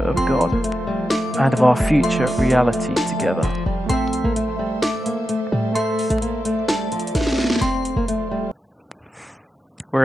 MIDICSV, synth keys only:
0, 0, Header, 1, 2, 480
1, 0, Start_track
1, 0, Tempo, 465116
1, 180, Time_signature, 4, 2, 24, 8
1, 8787, End_track
2, 0, Start_track
2, 0, Title_t, "Synth keys"
2, 0, Program_c, 0, 88
2, 0, Control_c, 0, 64, 127
2, 0, Note_on_c, 0, 57, 72
2, 0, Note_on_c, 0, 69, 65
2, 0, Note_on_c, 0, 72, 64
2, 0, Note_on_c, 0, 76, 75
2, 123, Note_off_c, 0, 57, 0
2, 135, Note_off_c, 0, 69, 0
2, 140, Note_on_c, 0, 53, 68
2, 148, Note_off_c, 0, 72, 0
2, 160, Note_off_c, 0, 76, 0
2, 164, Note_on_c, 0, 65, 63
2, 188, Note_on_c, 0, 69, 66
2, 195, Control_c, 0, 64, 0
2, 213, Note_on_c, 0, 72, 80
2, 401, Control_c, 0, 64, 127
2, 2041, Note_off_c, 0, 53, 0
2, 2053, Note_off_c, 0, 65, 0
2, 2056, Note_on_c, 0, 53, 71
2, 2065, Note_off_c, 0, 69, 0
2, 2078, Note_off_c, 0, 72, 0
2, 2081, Note_on_c, 0, 65, 61
2, 2105, Note_on_c, 0, 69, 65
2, 2129, Note_on_c, 0, 74, 78
2, 3959, Note_off_c, 0, 53, 0
2, 3971, Note_off_c, 0, 65, 0
2, 3984, Note_off_c, 0, 69, 0
2, 3986, Note_on_c, 0, 57, 69
2, 3996, Note_off_c, 0, 74, 0
2, 4011, Note_on_c, 0, 69, 69
2, 4032, Control_c, 0, 64, 0
2, 4035, Note_on_c, 0, 72, 67
2, 4059, Note_on_c, 0, 76, 78
2, 4191, Control_c, 0, 64, 127
2, 5884, Note_off_c, 0, 57, 0
2, 5896, Note_off_c, 0, 69, 0
2, 5903, Note_on_c, 0, 57, 73
2, 5909, Note_off_c, 0, 72, 0
2, 5921, Note_off_c, 0, 76, 0
2, 5928, Note_on_c, 0, 69, 61
2, 5952, Note_on_c, 0, 72, 66
2, 5976, Note_on_c, 0, 76, 76
2, 7802, Note_off_c, 0, 57, 0
2, 7815, Note_off_c, 0, 69, 0
2, 7827, Note_off_c, 0, 72, 0
2, 7840, Note_off_c, 0, 76, 0
2, 7873, Control_c, 0, 64, 0
2, 8787, End_track
0, 0, End_of_file